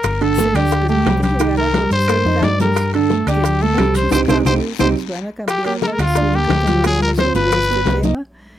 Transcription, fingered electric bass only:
\new Staff \with { instrumentName = "Fingered electric bass" } { \clef bass \time 4/4 \key g \minor \tempo 4 = 176 g,,4. d,4. c,4~ | c,4. g,4 f,8 g,4~ | g,4. d,4. c,4 | c,8 c,8 c,8 r8 c,8 r4. |
r4. d,4. d,4~ | d,4. g,,4. c,4 | }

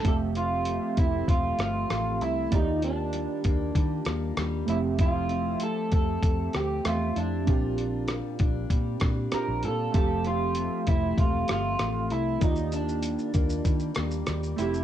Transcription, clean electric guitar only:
\new Staff \with { instrumentName = "Clean electric guitar" } { \time 4/4 \key f \major \tempo 4 = 97 a'8 f'4 e'8 f'8 f'4 e'8 | ees'8 d'2. e'8 | f'4 a'8 a'4 g'8 f'8 d'8~ | d'4 r2 bes'8 a'8 |
a'8 f'4 e'8 f'8 f'4 e'8 | ees'8 d'2. e'8 | }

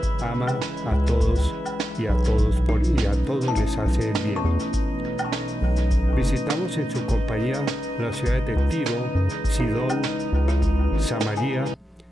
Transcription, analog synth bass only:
\new Staff \with { instrumentName = "Analog synth bass" } { \clef bass \time 4/4 \key cis \minor \tempo 4 = 102 r4. cis,4 r4 b,,8~ | b,,4. r4 b,,8 r8 e,8 | r4. b,,4 fis,,8 r4 | r2 r8 cis,8 r8 fis,8 |
r4. cis,4 gis,,8 r4 | }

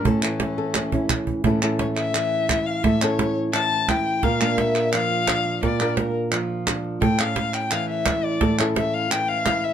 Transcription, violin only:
\new Staff \with { instrumentName = "Violin" } { \time 4/4 \tempo 4 = 172 cis'2.~ cis'8 r8 | r4 cis''8 e''2 f''8 | e''8 cis''4 r8 a''4 g''4 | f''4 e''4 f''2 |
d''4 bes'8 r2 r8 | g''8 f''4 g''8 f''8 e''4 d''8~ | d''8 cis''8 e''8 f''8 g''8 f''4 e''8 | }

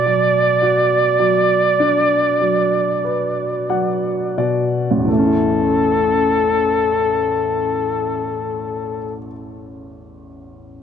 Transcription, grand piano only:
\new Staff \with { instrumentName = "Grand piano" } { \clef bass \time 4/4 \key a \major \tempo 4 = 42 <b, fis>8 fis'8 fis8 d'8 fis8 b'8 <fis fis''>8 <b, d''>8 | <a,, e, e a cis' e'>1 | }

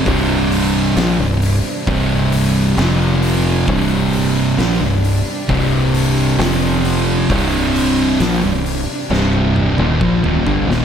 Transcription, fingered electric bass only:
\new Staff \with { instrumentName = "Fingered electric bass" } { \clef bass \time 4/4 \key c \minor \tempo 4 = 66 c,,4 bes,,16 c,,8 r16 c,,4 f,,4 | c,,4 bes,,16 c,,8 r16 c,,4 f,,4 | c,,4 bes,,16 c,,8 r16 c,,8. ees,,16 bes,,16 ees,,16 g,,16 ees,,16 | }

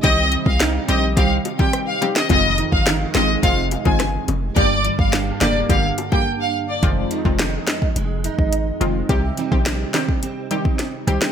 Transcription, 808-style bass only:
\new Staff \with { instrumentName = "808-style bass" } { \clef bass \time 4/4 \key f \dorian \tempo 4 = 106 c,8. c,8. bes,,8 c,8 r4. | f,,8. g,,8. aes,,8 f,,8. g,,8. f,,8 | g,,8. g,,8. f,,8 g,,8 r4. | f,,8 r16 f,,8. r8 f,,8. aes,,8. f,,8 |
c,8 r16 bes,,8. r2 c,16 r16 | }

